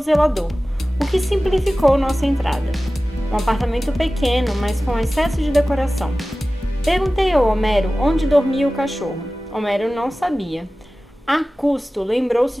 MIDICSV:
0, 0, Header, 1, 4, 480
1, 0, Start_track
1, 0, Key_signature, 1, "minor"
1, 0, Tempo, 431655
1, 169, Time_signature, 4, 2, 24, 8
1, 13863, End_track
2, 0, Start_track
2, 0, Title_t, "Synth drone"
2, 0, Program_c, 0, 95
2, 167, Note_on_c, 0, 64, 68
2, 168, Note_on_c, 0, 55, 78
2, 169, Note_on_c, 0, 71, 90
2, 3970, Note_off_c, 0, 64, 0
2, 4010, Note_on_c, 0, 62, 70
2, 7804, Note_off_c, 0, 55, 0
2, 7804, Note_off_c, 0, 71, 0
2, 7811, Note_off_c, 0, 62, 0
2, 7851, Note_on_c, 0, 55, 79
2, 7852, Note_on_c, 0, 64, 70
2, 7852, Note_on_c, 0, 71, 90
2, 11193, Note_off_c, 0, 55, 0
2, 11194, Note_off_c, 0, 64, 0
2, 11194, Note_off_c, 0, 71, 0
2, 13863, End_track
3, 0, Start_track
3, 0, Title_t, "Sub bass"
3, 0, Program_c, 1, 38
3, 168, Note_on_c, 1, 28, 98
3, 874, Note_off_c, 1, 28, 0
3, 891, Note_on_c, 1, 35, 97
3, 1595, Note_off_c, 1, 35, 0
3, 1610, Note_on_c, 1, 28, 96
3, 2314, Note_off_c, 1, 28, 0
3, 2330, Note_on_c, 1, 35, 97
3, 3034, Note_off_c, 1, 35, 0
3, 3049, Note_on_c, 1, 35, 100
3, 3514, Note_off_c, 1, 35, 0
3, 3530, Note_on_c, 1, 28, 99
3, 3995, Note_off_c, 1, 28, 0
3, 4008, Note_on_c, 1, 28, 95
3, 4713, Note_off_c, 1, 28, 0
3, 4729, Note_on_c, 1, 35, 95
3, 5434, Note_off_c, 1, 35, 0
3, 5450, Note_on_c, 1, 28, 100
3, 6154, Note_off_c, 1, 28, 0
3, 6169, Note_on_c, 1, 35, 97
3, 6874, Note_off_c, 1, 35, 0
3, 7369, Note_on_c, 1, 28, 102
3, 7834, Note_off_c, 1, 28, 0
3, 7849, Note_on_c, 1, 28, 99
3, 9244, Note_off_c, 1, 28, 0
3, 13863, End_track
4, 0, Start_track
4, 0, Title_t, "Drums"
4, 162, Note_on_c, 9, 64, 89
4, 168, Note_on_c, 9, 36, 127
4, 274, Note_off_c, 9, 64, 0
4, 280, Note_off_c, 9, 36, 0
4, 404, Note_on_c, 9, 60, 68
4, 408, Note_on_c, 9, 42, 78
4, 515, Note_off_c, 9, 60, 0
4, 519, Note_off_c, 9, 42, 0
4, 555, Note_on_c, 9, 36, 65
4, 557, Note_on_c, 9, 63, 89
4, 666, Note_off_c, 9, 36, 0
4, 668, Note_off_c, 9, 63, 0
4, 888, Note_on_c, 9, 42, 86
4, 888, Note_on_c, 9, 82, 59
4, 889, Note_on_c, 9, 60, 53
4, 999, Note_off_c, 9, 42, 0
4, 999, Note_off_c, 9, 82, 0
4, 1001, Note_off_c, 9, 60, 0
4, 1128, Note_on_c, 9, 38, 126
4, 1240, Note_off_c, 9, 38, 0
4, 1280, Note_on_c, 9, 63, 89
4, 1368, Note_on_c, 9, 42, 84
4, 1369, Note_on_c, 9, 60, 59
4, 1392, Note_off_c, 9, 63, 0
4, 1479, Note_off_c, 9, 42, 0
4, 1480, Note_off_c, 9, 60, 0
4, 1610, Note_on_c, 9, 63, 63
4, 1722, Note_off_c, 9, 63, 0
4, 1754, Note_on_c, 9, 36, 108
4, 1849, Note_on_c, 9, 46, 95
4, 1849, Note_on_c, 9, 82, 60
4, 1865, Note_off_c, 9, 36, 0
4, 1960, Note_off_c, 9, 46, 0
4, 1960, Note_off_c, 9, 82, 0
4, 1994, Note_on_c, 9, 63, 93
4, 1995, Note_on_c, 9, 82, 84
4, 2088, Note_on_c, 9, 36, 127
4, 2089, Note_on_c, 9, 64, 86
4, 2106, Note_off_c, 9, 63, 0
4, 2106, Note_off_c, 9, 82, 0
4, 2200, Note_off_c, 9, 36, 0
4, 2200, Note_off_c, 9, 64, 0
4, 2328, Note_on_c, 9, 42, 82
4, 2330, Note_on_c, 9, 60, 67
4, 2440, Note_off_c, 9, 42, 0
4, 2441, Note_off_c, 9, 60, 0
4, 2483, Note_on_c, 9, 63, 108
4, 2594, Note_off_c, 9, 63, 0
4, 2802, Note_on_c, 9, 63, 76
4, 2808, Note_on_c, 9, 60, 56
4, 2809, Note_on_c, 9, 42, 86
4, 2809, Note_on_c, 9, 82, 62
4, 2913, Note_off_c, 9, 63, 0
4, 2919, Note_off_c, 9, 60, 0
4, 2920, Note_off_c, 9, 42, 0
4, 2920, Note_off_c, 9, 82, 0
4, 3048, Note_on_c, 9, 38, 127
4, 3159, Note_off_c, 9, 38, 0
4, 3194, Note_on_c, 9, 82, 52
4, 3200, Note_on_c, 9, 63, 104
4, 3287, Note_on_c, 9, 42, 86
4, 3288, Note_on_c, 9, 36, 116
4, 3305, Note_off_c, 9, 82, 0
4, 3311, Note_off_c, 9, 63, 0
4, 3398, Note_off_c, 9, 42, 0
4, 3400, Note_off_c, 9, 36, 0
4, 3528, Note_on_c, 9, 63, 60
4, 3639, Note_off_c, 9, 63, 0
4, 3768, Note_on_c, 9, 46, 100
4, 3879, Note_off_c, 9, 46, 0
4, 3912, Note_on_c, 9, 63, 88
4, 4007, Note_on_c, 9, 64, 87
4, 4008, Note_on_c, 9, 36, 127
4, 4023, Note_off_c, 9, 63, 0
4, 4118, Note_off_c, 9, 64, 0
4, 4120, Note_off_c, 9, 36, 0
4, 4247, Note_on_c, 9, 42, 81
4, 4252, Note_on_c, 9, 60, 59
4, 4358, Note_off_c, 9, 42, 0
4, 4364, Note_off_c, 9, 60, 0
4, 4395, Note_on_c, 9, 36, 69
4, 4400, Note_on_c, 9, 63, 96
4, 4506, Note_off_c, 9, 36, 0
4, 4511, Note_off_c, 9, 63, 0
4, 4728, Note_on_c, 9, 42, 83
4, 4728, Note_on_c, 9, 82, 62
4, 4729, Note_on_c, 9, 60, 56
4, 4839, Note_off_c, 9, 42, 0
4, 4839, Note_off_c, 9, 82, 0
4, 4840, Note_off_c, 9, 60, 0
4, 4968, Note_on_c, 9, 38, 127
4, 5079, Note_off_c, 9, 38, 0
4, 5117, Note_on_c, 9, 63, 96
4, 5207, Note_on_c, 9, 42, 83
4, 5210, Note_on_c, 9, 60, 68
4, 5228, Note_off_c, 9, 63, 0
4, 5319, Note_off_c, 9, 42, 0
4, 5321, Note_off_c, 9, 60, 0
4, 5445, Note_on_c, 9, 63, 63
4, 5556, Note_off_c, 9, 63, 0
4, 5595, Note_on_c, 9, 36, 107
4, 5688, Note_on_c, 9, 46, 94
4, 5688, Note_on_c, 9, 82, 61
4, 5706, Note_off_c, 9, 36, 0
4, 5799, Note_off_c, 9, 46, 0
4, 5799, Note_off_c, 9, 82, 0
4, 5834, Note_on_c, 9, 82, 83
4, 5845, Note_on_c, 9, 63, 106
4, 5929, Note_on_c, 9, 36, 127
4, 5934, Note_on_c, 9, 64, 74
4, 5945, Note_off_c, 9, 82, 0
4, 5957, Note_off_c, 9, 63, 0
4, 6040, Note_off_c, 9, 36, 0
4, 6045, Note_off_c, 9, 64, 0
4, 6167, Note_on_c, 9, 60, 60
4, 6168, Note_on_c, 9, 42, 81
4, 6278, Note_off_c, 9, 60, 0
4, 6280, Note_off_c, 9, 42, 0
4, 6315, Note_on_c, 9, 63, 96
4, 6426, Note_off_c, 9, 63, 0
4, 6646, Note_on_c, 9, 63, 70
4, 6648, Note_on_c, 9, 60, 51
4, 6649, Note_on_c, 9, 42, 85
4, 6649, Note_on_c, 9, 82, 66
4, 6758, Note_off_c, 9, 63, 0
4, 6759, Note_off_c, 9, 60, 0
4, 6760, Note_off_c, 9, 42, 0
4, 6760, Note_off_c, 9, 82, 0
4, 6889, Note_on_c, 9, 38, 127
4, 7000, Note_off_c, 9, 38, 0
4, 7032, Note_on_c, 9, 63, 100
4, 7035, Note_on_c, 9, 82, 53
4, 7128, Note_on_c, 9, 42, 81
4, 7129, Note_on_c, 9, 36, 116
4, 7143, Note_off_c, 9, 63, 0
4, 7146, Note_off_c, 9, 82, 0
4, 7239, Note_off_c, 9, 42, 0
4, 7240, Note_off_c, 9, 36, 0
4, 7367, Note_on_c, 9, 63, 68
4, 7478, Note_off_c, 9, 63, 0
4, 7608, Note_on_c, 9, 46, 95
4, 7719, Note_off_c, 9, 46, 0
4, 7754, Note_on_c, 9, 63, 97
4, 7849, Note_on_c, 9, 36, 117
4, 7865, Note_off_c, 9, 63, 0
4, 7960, Note_off_c, 9, 36, 0
4, 13863, End_track
0, 0, End_of_file